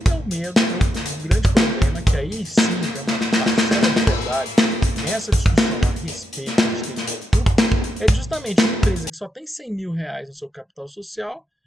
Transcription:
0.06 kick, closed hi-hat
0.31 closed hi-hat
0.44 closed hi-hat
0.56 snare
0.70 closed hi-hat
0.81 kick, closed hi-hat
0.94 snare, closed hi-hat
1.06 closed hi-hat
1.20 closed hi-hat
1.31 kick, closed hi-hat
1.45 kick, closed hi-hat
1.57 snare
1.82 kick, closed hi-hat
1.95 closed hi-hat
2.07 kick, closed hi-hat
2.32 closed hi-hat
2.45 closed hi-hat
2.58 snare
2.71 closed hi-hat
2.83 snare, closed hi-hat
2.95 closed hi-hat
3.08 snare
3.21 snare
3.33 snare
3.46 snare
3.58 snare
3.71 snare
3.83 snare
3.96 snare
4.07 kick, crash
4.22 closed hi-hat
4.32 closed hi-hat
4.46 closed hi-hat
4.58 snare
4.71 closed hi-hat
4.82 kick, closed hi-hat
4.96 snare, closed hi-hat
5.07 closed hi-hat
5.21 closed hi-hat
5.32 kick, closed hi-hat
5.46 kick, closed hi-hat
5.58 snare
5.71 closed hi-hat
5.83 kick, closed hi-hat
5.96 closed hi-hat
6.08 closed hi-hat
6.22 closed hi-hat
6.33 closed hi-hat
6.46 snare, closed hi-hat
6.58 snare
6.83 closed hi-hat
6.96 snare, closed hi-hat
7.07 closed hi-hat
7.21 closed hi-hat
7.33 kick, closed hi-hat
7.46 kick, closed hi-hat
7.58 snare
7.72 kick
7.84 closed hi-hat
7.96 closed hi-hat
8.08 kick, closed hi-hat
8.33 closed hi-hat
8.46 closed hi-hat
8.58 snare
8.83 kick, closed hi-hat
8.96 closed hi-hat

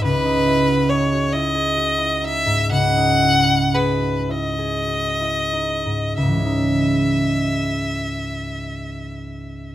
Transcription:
Already playing: D#4 E4 F#4 B4
0.04 C#2 B4
0.25 D#4
0.47 E4
0.69 F#4
0.89 G#4 C#5
1.12 F#4
1.33 E4 D#5
1.55 G#4
1.77 F#4
1.98 E4
2.22 D#4 E5
2.46 G#2
2.71 C#2 F#5
2.96 D#4
3.21 E4
3.48 F#4
3.75 G#4 B4
4.01 F#4
4.29 E4 D#5
4.59 G#4
4.88 F#4
5.21 E4
5.53 D#4
5.86 G#2
6.17 C#2 E5
6.22 G#2
6.28 E3
6.33 G#3
6.39 C#4
6.45 D#4

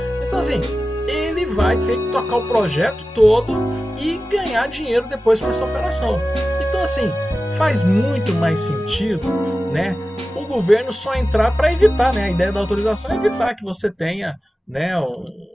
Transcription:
Already playing: B1 G#3 B3 C#4 F#4 B4 C#5 F#5 G#5
0.32 C#4 D#4 G#4
0.62 brush sweep, snare, hi-hat pedal
0.67 G#4
1.33 F#4
1.58 D#2 A3 C#4 D#4 F#4 C#5 A5 D#6, brush sweep, snare
2.55 brush sweep, snare, hi-hat pedal
3.20 A1
3.48 G#1 C4 D#4 E4 C5 G#5, brush sweep
3.53 F#4
4.45 brush sweep, snare, hi-hat pedal
5.39 C#2 B3 D#4 E4 F#4 D#5 G#5, brush sweep, snare
5.44 D#5
6.08 C#5
6.35 brush sweep, snare, hi-hat pedal
7.01 G#2
7.31 G#2 D#4 B4, brush sweep
8.26 G#4, brush sweep, snare, hi-hat pedal
8.89 F2, snare
8.94 A#4
9.21 F#2 A#3 C4 C5 A#5, brush sweep, snare
9.25 C#4 E4
10.18 brush sweep, snare, hi-hat pedal
11.14 C#2 D#6, brush sweep
11.81 C4 D#4
12.12 brush sweep, snare, hi-hat pedal
12.76 snare
13.08 F2 A3 C4 D4 G4 A4 D5 G5 D6, brush sweep
13.13 D5

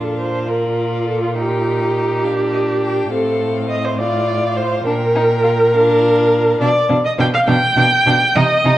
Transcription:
Already playing: A#2 D4 F5
0.04 A4
0.19 C5
0.47 F4 A#4 D5
1.07 A4
1.22 F4
1.35 D#4 G4 G5
2.24 D4 F5
2.53 D#5
2.82 G5
3.10 A2 C4 A4 F5
3.69 D#5
3.85 C5
3.99 F4 D5 F5
4.57 C5
4.86 A#2 D4 A#4 G5
5.15 D#4
5.44 F4
5.73 D4 F5
6.60 B2 D4 D5 F5
6.89 B2 D4 F5
7.05 D#5
7.18 B2 D4 F5 G5
7.34 F5
7.48 B2 D4 F5 G5
7.76 B2 D4 F5
8.06 B2 D4 F5
8.35 C3 D#4 D#5 G5
8.64 C3 D#4 G5

